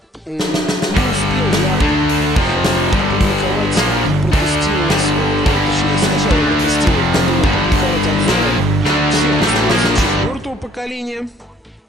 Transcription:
0.40 snare
0.54 snare
0.69 snare
0.82 snare
0.96 picked electric bass G1, overdriven electric guitar G2 D3 G3, kick, open hi-hat
1.53 snare, open hi-hat
1.80 picked electric bass D2, overdriven electric guitar D3 A3 D4, kick
2.09 open hi-hat
2.36 picked electric bass F1, overdriven electric guitar F2 C3 F3, kick
2.64 snare, open hi-hat
2.92 picked electric bass G1, overdriven electric guitar G2 D3 G3, kick
3.21 kick, open hi-hat
3.76 picked electric bass A#1, overdriven electric guitar A#2 F3 A#3, snare, open hi-hat
4.05 picked electric bass G1, overdriven electric guitar G2 D3
4.32 picked electric bass D2, overdriven electric guitar D3 A3 D4, kick, open hi-hat
4.89 picked electric bass G1, overdriven electric guitar G2 D3 G3, snare, open hi-hat
5.46 picked electric bass G1, overdriven electric guitar G2 D3 G3, kick, open hi-hat
6.02 snare, open hi-hat
6.30 picked electric bass D2, overdriven electric guitar D3 A3 D4, kick
6.59 open hi-hat
6.87 picked electric bass F1, overdriven electric guitar F2 C3 F3, kick
7.14 snare, open hi-hat
7.43 picked electric bass G1, overdriven electric guitar G2 D3 G3, kick
7.72 kick, open hi-hat
8.28 picked electric bass A#1, overdriven electric guitar A#2 F3 A#3, snare, open hi-hat
8.56 picked electric bass G1, overdriven electric guitar G2 D3
8.84 picked electric bass D2, overdriven electric guitar D3 A3 D4, snare
9.13 snare
9.41 picked electric bass A1, overdriven electric guitar A2 E3 A3, snare
9.54 snare
9.70 picked electric bass A#1, overdriven electric guitar A#2 F3 A#3, snare
9.84 snare
9.97 picked electric bass G1, overdriven electric guitar G2 D3 G3, kick, crash

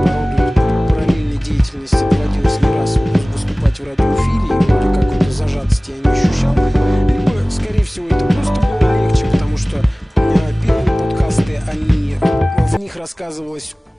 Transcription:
Already playing: upright bass F#1
0.06 tine electric piano F#5, snare, ride
0.37 upright bass B1, tine electric piano D4 F#4 G4 B4 F#5, kick, snare, ride
0.56 upright bass A1, tine electric piano A2 E4 G4 A4 C5 G5, kick, ride
0.90 kick, ride
0.98 upright bass A1, snare
1.08 upright bass G1, snare, ride
1.41 ride
1.50 upright bass A1
1.60 kick, ride
1.76 muted upright bass stroke
1.92 upright bass G1, tine electric piano E4 G4 A4 C5 G5, kick, ride
2.11 upright bass G1, snare, ride
2.44 upright bass G#1, tine electric piano E4 G4 A4 C5 G5, kick, snare, open hi-hat, ride
2.63 upright bass A1, tine electric piano A2 E4 G4 A4 C5 G5, kick, hi-hat pedal, ride
2.96 kick, ride
3.06 upright bass A1, snare
3.15 upright bass G1, snare, ride
3.48 snare, ride
3.57 upright bass A1
3.66 kick, ride
3.82 muted upright bass stroke
3.98 upright bass G1, tine electric piano E4 G4 A4 C5 G5, kick, ride
4.18 upright bass F1, tine electric piano C6
4.49 upright bass F#1, tine electric piano E4 G4 A4 C5 G5
4.60 snare
4.68 upright bass G1, tine electric piano G2 D4 F#4 G4 B4 F#5, kick, ride
5.02 kick, ride
5.12 upright bass G1, snare
5.20 upright bass F#1, snare, ride
5.53 ride
5.63 upright bass G1
5.72 kick, ride
5.89 muted upright bass stroke
6.04 upright bass F#1, tine electric piano D4 F#4 G4 B4 F#5, kick, ride
6.24 upright bass F1, snare, ride
6.56 upright bass F#1, tine electric piano D4 F#4 G4 B4 F#5, kick, ride
6.74 upright bass G1, tine electric piano G2 D4 F#4 G4 A#4 F#5, kick, ride
6.82 tine electric piano B4
7.09 kick, ride
7.18 upright bass G1, snare
7.26 upright bass F#1, snare, ride
7.59 snare, ride
7.69 upright bass G1
7.78 kick, ride
7.96 muted upright bass stroke
8.10 upright bass F#1, tine electric piano D4 F#4 G4 B4 F#5, kick, ride
8.30 upright bass G1, snare, ride
8.47 tine electric piano D5 B5
8.62 upright bass G#1, tine electric piano B4 G5, kick, snare, ride
8.72 tine electric piano A4 F#5
8.81 upright bass A1, tine electric piano A2 E4 G4 A4 C5 F#5, kick, ride
8.89 tine electric piano G5
9.14 kick, ride
9.24 upright bass A1, snare
9.33 upright bass G1, snare, ride
9.65 snare, ride
9.75 upright bass A1
9.84 kick, ride
10.01 muted upright bass stroke
10.16 upright bass G1, tine electric piano E4 G4 A4 C5 G5, kick, ride
10.35 upright bass A1, snare, ride
10.68 tine electric piano E4 G4 A4 C5 E5, kick, open hi-hat, ride
10.78 upright bass B1
10.86 upright bass A1, tine electric piano A2 E4 G4 A4 C5 G5, kick, hi-hat pedal, ride
11.20 kick, ride
11.30 upright bass A1, snare
11.38 upright bass G1, snare, ride
11.71 snare, ride
11.82 upright bass A1
11.89 upright bass G1, kick, snare
12.22 tine electric piano E4 G4 A4 C5 E5 G5, muted upright bass stroke, snare
12.32 upright bass B1
12.41 tine electric piano G5, muted upright bass stroke, mid tom
12.58 upright bass A1, floor tom
12.72 tine electric piano E4 G4 A4 A5

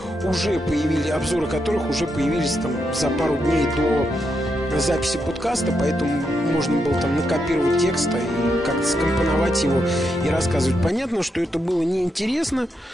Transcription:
0.01 double bass section F2, bassoon F3, french horn section A3, cello section A3, clarinet A4, oboe C5, flute section F5
0.25 viola section F4, violin section A4 C5
0.36 french horn section A#3, cello section A#3
0.48 cello section C4, french horn section C4
0.71 double bass section F2, bassoon E3, cello section D4, french horn section D4, oboe C5
0.94 viola section F4, violin section A4 C5
1.07 french horn section C4, cello section C4
1.17 cello section A#3, french horn section A#3
1.38 double bass section D2, bassoon D3, french horn section A3, cello section A3, viola section F4, clarinet A4, violin section A4 D5, oboe D5, flute section F5
1.61 cello section A#3, french horn section A#3, viola section F4, violin section A4 D5
1.83 french horn section A3, cello section A3
2.06 double bass section D2, bassoon D3, cello section F3, french horn section F3, clarinet A4, flute section D5, oboe F5
2.28 viola section F4, violin section A4 D5
2.50 french horn section A3, cello section A3
2.72 double bass section E2, bassoon E3, french horn section C4, cello section C4, viola section G4, clarinet G4, violin section C5, oboe C5, flute section E5
3.07 french horn section D4, cello section D4
3.17 french horn section E4, cello section E4
3.40 double bass section D2, bassoon D3, french horn section F4, clarinet F4, cello section F4, viola section F4, violin section A#4 D5, oboe A#4, flute section F5
3.86 french horn section A#3, cello section A#3
4.09 double bass section C2, bassoon C3, timpani C3, french horn section C4, cello section C4, viola section G4, clarinet G4, violin section C5 E5, oboe C5, flute section E5
4.81 bassoon C3
5.18 bassoon D3
5.28 bassoon E3
5.53 double bass section F2, bassoon F3, french horn section A3, cello section A3, viola section F4, clarinet F4, oboe C5, violin section C5 F5, flute section F5
5.77 viola section F4, violin section C5 F5
5.88 french horn section A#3, cello section A#3
5.99 french horn section C4, cello section C4, viola section F4, violin section C5 F5
6.22 double bass section A#1, cello section D4, french horn section D4, viola section F4, violin section A#4 F5, oboe A#4
6.45 viola section F4, violin section A#4 F5
6.58 cello section C4, french horn section C4
6.67 cello section A#3, french horn section A#3, viola section F4, violin section A#4 F5
6.90 double bass section F1, timpani F2, cello section C4, french horn section C4, viola section F4, violin section A4 F5
7.12 viola section F4, violin section A4 F5
7.24 french horn section D4, cello section D4
7.35 cello section E4, french horn section E4, viola section F4, violin section A4 F5
7.57 double bass section F1, cello section F4, viola section F4, french horn section F4, violin section A4 F5, oboe A4
7.81 viola section F4, violin section A4 F5
7.92 french horn section D4, cello section D4
8.03 cello section A3, french horn section A3, viola section F4, violin section A4 F5
8.25 double bass section A#1, bassoon A#2, cello section A#3, french horn section A#3, viola section G4, clarinet G4, oboe A#4, violin section A#4 D5, flute section D5
8.58 french horn section C4, cello section C4
8.69 french horn section D4, cello section D4
8.93 double bass section C2, bassoon C3, french horn section E4, cello section E4, viola section G4, violin section A#4 C5, flute section C5
9.28 french horn section A3, cello section A3
9.41 french horn section G3, cello section G3
9.65 timpani F2, double bass section F2, french horn section F3, cello section F3, clarinet F4, viola section F4, oboe A4, violin section A4 C5
9.74 timpani F2
9.90 timpani F2
9.98 timpani F2
10.06 timpani F2
10.13 timpani F2
10.21 timpani F2
10.29 timpani F2
10.36 timpani F2, violin section C5
10.45 timpani F2
10.53 timpani F2
10.60 timpani F2
10.69 timpani F2
10.76 timpani F2, violin section D5
10.84 timpani F2

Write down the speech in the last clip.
уже появились, обзоры которых уже появились там за пару дней до записи подкаста, поэтому можно было там накопировать текста и как-то скомпоновать его и рассказывать. Понятно, что это было неинтересно.